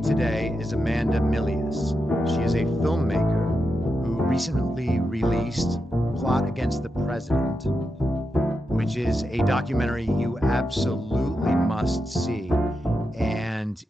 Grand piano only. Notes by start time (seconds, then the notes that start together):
0.03 D2 D3 E3 A3 E4
0.37 A1 A2 D3 E3 A3
0.41 E4
0.71 D2 D3 E3 A3
0.76 E4
1.06 D2 D3 G3 A#3
1.10 G4
1.40 D2 D3 G3 A#3 G4
1.74 D2 D3 G3 A#3
1.78 G4
2.09 E2 E3 G3 A#3 G4
2.43 A#1 A#2 E3 G3 A#3
2.47 G4
2.77 E2 E3 G3 A#3
2.82 G4
3.12 A1 A2 E3 A3 C#4 A4
3.47 E1 E2 E3 A3 C#4 A4
3.82 C2 C3 E3 A#3 C4
3.87 G4
4.19 F2 C3 F3 A3 F4
4.54 C2 C3 F3 A3 F4
4.87 F2 C3 F3 A3 F4
5.23 A#1 A#2 D3 F3 A#3 F4
5.57 F1 F2 D3 F3 A#3 F4
5.92 A#1 A#2 D3 F3 A#3 F4
6.13 E2
6.18 F2
6.22 F#2
6.26 G1 G2 D3 G3 B3 F4
6.60 D2 D3 G3 B3 F4
6.95 G1 G2 D3 G3 B3 F4
7.30 C2 C3 E3 G3 E4
7.65 G1 G2 C3 E3 G3 E4
8.00 C2 C3 E3 G3 E4
8.35 D2 D3 F3 A3 E4
8.70 A1 A2 D3 F3 A3 E4
9.05 D2 D3 F3 A3 E4
9.39 G1 G2 D3 G3 A#3 F4
9.73 D2 D3 G3 A#3 F4
10.08 G1 G2 D3 G3 A#3 F4
10.42 C2 C3 G3 A#3 E4
10.76 G1 G2 C3 G3 A#3 E4
11.10 C2 C3 G3 A#3 E4
11.33 D2
11.38 D#2 E2
11.46 F2 C3 F3 A3 F4
11.81 C2 C3 F3 A3 F4
12.15 F2 C3 F3 A3 F4
12.51 D2 D3 F3 A3 F4
12.85 A1 A2 D3 F3 A3 F4
13.20 D2 D3 F3 A3 F4